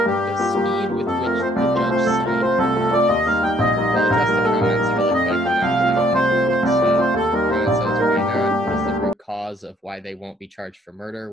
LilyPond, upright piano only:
\new Staff \with { instrumentName = "Upright piano" } { \time 6/8 \key f \mixolydian \tempo 4. = 118 g,4 <g bes f'>8 <g bes f'>4 <g bes f'>8 | f,8 <a c' f'>8 <a c' f'>8 c,8 <a c' f'>8 <a c' f'>8 | c,8 <a c' f'>8 <a c' f'>8 c,8 <a c' f'>8 <a c' f'>8 | ees,8 <g bes ees'>8 <g bes ees'>8 bes,,8 <g bes ees'>8 <g bes ees'>8 |
bes,,8 <g bes ees'>8 <g bes ees'>8 bes,,8 <g bes ees'>8 <g bes ees'>8 | f,8 <a c' f'>8 <a c' f'>8 c,8 <a c' f'>8 <a c' f'>8 | c,8 <a c' f'>8 <a c' f'>8 c,8 <a c' f'>8 <a c' f'>8 | ees,8 <g bes ees'>8 <g bes ees'>8 bes,,8 <g bes ees'>8 <g bes ees'>8 |
g,8 <g bes d'>8 <g bes d'>8 d,8 <g bes d'>8 <g bes d'>8 | }